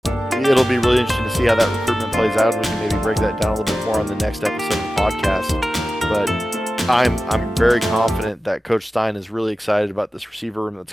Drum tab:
HH |x-xxx-xxx-xxxxxx|x-xxx-xxx-xxxxxx|x-xxx-xxx-xxxxxx|xxxxxxxxx-xxxxxx|
SD |----o-------o---|----o-------o---|----o-------o---|----o------oo---|
BD |o-----o-o-o-----|------o-o-o-----|o-----o-o-o-----|------o-o-o---o-|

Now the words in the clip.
it'll be really interesting to see how that recruitment plays out, and we can maybe break that down a little bit more on the next episode of the podcast. But I'm I'm very confident that Coach Stein is really excited about this receiver room that's